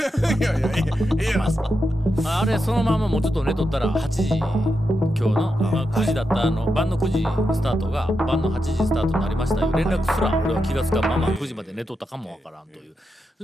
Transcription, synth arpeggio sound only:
0.29 A3
0.41 E4
0.64 G3
0.76 E3
1.00 A3
1.11 E4
1.35 G3
1.47 E3
1.71 A3
1.82 E4
2.06 G3
2.18 E3
2.42 A3
2.53 E4
2.77 G3
2.89 E3
3.13 A3
3.24 E4
3.48 G3
3.60 E3
3.84 A3
3.95 E4
4.18 G3
4.31 E3
4.54 A3
4.66 E4
4.89 G3
5.02 E3
5.25 A3
5.37 E4
5.60 G3
5.72 E3
5.96 A3
6.07 E4
6.31 G3
6.43 E3
6.67 A3
6.78 E4
7.02 G3
7.14 E3
7.38 A3
7.49 E4
7.73 G3
8.09 A3
8.20 E4
8.32 E3
8.44 G3
8.80 A3
8.91 E4
9.03 E3
9.15 G3
9.50 A3
9.62 E4
9.74 E3
9.85 G3
10.21 A3
10.33 E4
10.45 E3
10.56 G3
10.92 A3
11.04 E4
11.16 E3
11.27 G3

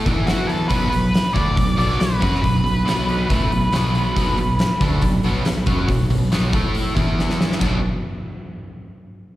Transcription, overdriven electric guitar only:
0.06 E3 B3 E4
0.69 B2 F#3 B3
0.91 B2 F#3
1.34 D3 A3 D4
1.57 B2 F#3
1.77 B2 F#3 B3
1.98 B2 F#3
2.20 F#3 C#4 F#4
2.42 B2 F#3
2.64 B2 F#3
2.85 B2 F#3 B3
3.29 A2 E3 A3
3.51 B2 F#3
3.72 B2 F#3 B3
4.16 B2 F#3 B3
4.39 B2 F#3
4.81 D3 A3 D4
5.02 B2 F#3
5.24 B2 F#3 B3
5.46 B2 F#3
5.66 F#3 C#4 F#4
5.88 B2 F#3
6.10 B2 F#3
6.32 B2 F#3 B3
6.54 A3 E4 A4
6.95 E3 B3 E4
7.60 B2 F#3 B3 D4

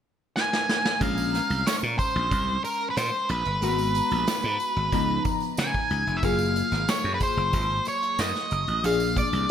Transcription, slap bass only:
1.01 A#1
1.50 C2
1.83 A#2
2.16 A#1
2.32 C2
2.97 A#2
3.29 A#1
3.46 G1
3.62 G#1
4.11 A#1
4.44 G#2
4.76 G#1
4.93 C#2
5.58 C#3
5.91 C#2
6.07 F1
6.23 F#1
6.72 G#1
7.04 F#2
7.37 F#1
7.54 G#1
8.19 F#2
8.51 F#1
8.68 A1
8.84 A#1
9.33 C2

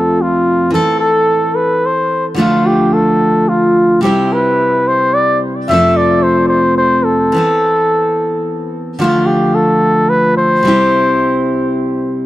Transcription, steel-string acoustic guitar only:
Already playing: F2 C3 F3 A3 C4 F4
0.70 E3 C4
0.75 A4
2.35 D3 F3 A3 D4
2.40 F4
4.01 C3 G3 C4
4.05 E4 G4
5.68 F2 C3 F3 A3 C4
5.73 A4
7.32 E3 B3
7.37 C4 A4
8.99 D3 F3 A3 D4
9.04 F4
10.63 C3 G3 C4
10.67 E4 G4

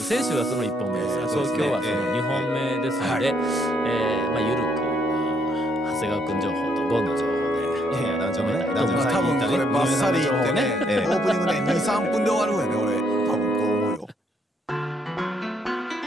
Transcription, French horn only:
0.12 B3
0.88 D#4
2.48 C#4
3.25 B3
3.63 B3
4.77 D#4
6.29 C#4
7.88 B3
8.28 B3
8.67 C#4
10.24 C#4
10.64 G#3
11.83 A#3
12.23 A#3
12.61 B3

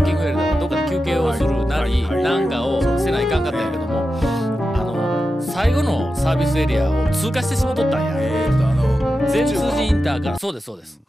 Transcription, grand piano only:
0.00 D3 D4 D5
0.35 F3 F4 G#4
0.70 C#3 C#4 C#5
1.05 G3 G4 A#4
1.40 C#3 C#4 C#5
1.75 G3 G4 A#4
2.10 C#3 C#4 C#5
2.29 C#3 C#4 C#5
2.64 G3 G4 A#4
2.81 C#3 C#4 C#5
3.17 G3 G4 A#4
3.53 C#3 C#4 C#5
3.88 E3 E4 G4
4.23 C#3 C#4 C#5
4.58 E3 E4 G4
4.94 D3 D4 D5
5.12 D3 D4 D5
5.48 F3 F4 G#4
5.65 D3 D4 D5
5.99 F3 F4 G#4
6.35 D#3 D#4 D#5
6.70 G3 G4 A#4
7.06 D#3 D#4 D#5
7.42 G3 G4 A#4
7.77 D#3 D#4 D#5
7.95 D#3 D#4 D#5
8.30 A3 A4 C5
8.48 D#3 D#4 D#5
8.83 A3 A4 C5
9.19 D3 D4 D5
9.55 F3 F4 G#4
9.90 D3 D4 D5
10.25 F3 F4 G#4

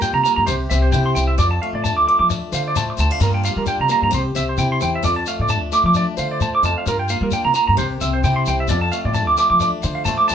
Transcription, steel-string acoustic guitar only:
Already playing: G2 A#3 F4
0.03 D4
0.26 A#3
0.47 C3 G4
0.71 C4
0.94 E4
1.16 C4
1.38 F2 A4
1.63 A3
1.85 D4
2.08 A3
2.31 D4
2.52 C5
2.76 A3
2.97 C4
3.11 D4
3.20 G2 G3 A#3 D4 F4
3.43 A#3
3.66 D4
3.89 A#3
4.11 G4, muted steel-string acoustic guitar stroke
4.35 C4
4.58 E4
4.81 C4
5.03 F2 A4
5.27 A3
5.49 D4
5.72 A3
5.95 D4
6.17 C5
6.63 F2
6.87 F4, muted steel-string acoustic guitar stroke
7.10 A#3
7.32 D4
7.54 A#3
7.77 C3 G4
8.02 C4
8.25 E4
8.49 C4
8.69 F2 A4
8.93 A3
9.16 D4
9.38 A3
9.62 D4
9.84 C5
10.08 A3
10.29 D4

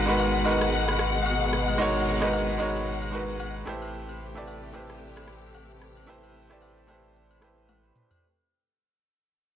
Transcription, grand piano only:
Already playing: G#3 D#4 F#4 A#4 B4
0.06 G#3 D#4 F#4 A#4 B4
0.44 G#3 D#4 F#4 A#4 B4
1.78 G#3 D#4 F#4 A#4 C#5
2.20 G#3 D#4 F#4 A#4 B4
2.58 G#3 D#4 F#4 A#4 C#5
3.12 G#3 D#4 F#4 A#4 B4
3.65 A3 E4 G4 B4 C5
4.34 A3 E4 G4 B4 D5
4.73 A3 E4 G4 B4 C5
6.06 A3 E4 G4 B4 C5
6.49 A3 E4 G4 B4 D5
6.87 A3 E4 G4 B4 C5
7.40 A3 E4 G4 B4 C5

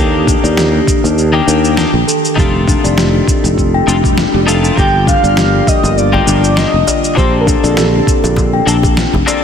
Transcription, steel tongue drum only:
0.27 D4
0.44 D5
0.58 G4
1.34 G5
1.48 D4
2.07 A4
2.38 G4
2.68 D4
2.84 D5
2.98 G4
3.74 G5
3.88 D4
4.48 A4
4.78 G4
5.07 D4
5.24 D5
5.37 G4
6.13 G5
6.27 D4
6.87 D5
7.17 G4
7.47 D4
7.63 D5
7.77 G4
8.53 G5
8.67 D4
9.27 D5

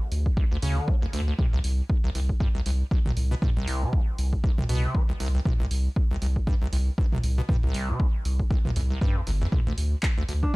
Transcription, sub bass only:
0.12 D2
0.62 D2
1.13 D2
1.53 C2
1.64 C2
2.15 C2
2.66 C2
3.17 C2
3.57 C2
3.67 C2
4.18 C2
4.69 C2
5.20 C2
5.60 C2
5.71 C2
6.22 C2
6.73 C2
7.23 C2
7.63 C2
7.74 C2
8.25 C2
8.76 C2
9.27 G1
9.67 D2
9.78 D2
10.29 D2

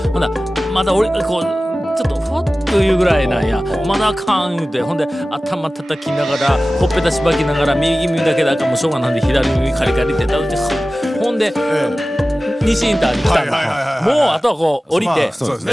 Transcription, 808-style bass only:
0.05 A1
2.05 A1
2.26 E2
2.47 A1
2.68 E2
2.79 A1
3.10 G1
3.31 A1
3.43 G1
6.48 A1
6.69 C2
6.81 A1
9.23 A1
9.44 E2
9.55 A1
9.86 G1
10.07 A1
10.19 G1
12.19 G1
12.61 G1
13.03 A1
13.24 A1

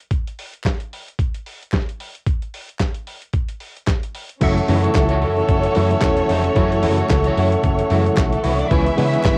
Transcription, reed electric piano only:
4.41 C#3 E3 F#3 A3 E4
4.68 C#3 E3 F#3 A3 D#4
4.75 E4
5.75 C#3 E3 F#3 A3 E4
6.55 C#3 E3 F#3 A3 E4
6.83 C#3 E3 F#3 A3 E4
7.90 C#3 E3 F#3 G#3 E4
7.98 A3
8.71 C#3 E3 G#3 B3 E4
8.97 C#3 E3 G#3 B3 D4
9.05 E4

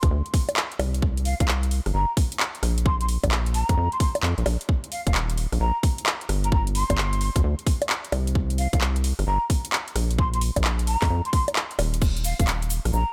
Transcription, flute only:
1.25 F5
1.40 F5
1.94 A#5
2.86 C6
3.01 C6
3.54 A#5
3.92 C6
4.00 C6
4.92 F5
5.07 F5
5.60 A#5
6.44 A#5
6.52 A#5
6.75 C6
8.58 F5
8.73 F5
9.27 A#5
10.18 C6
10.33 C6
10.87 A#5
11.25 C6
11.33 C6
12.25 F5
12.39 F5
12.93 A#5

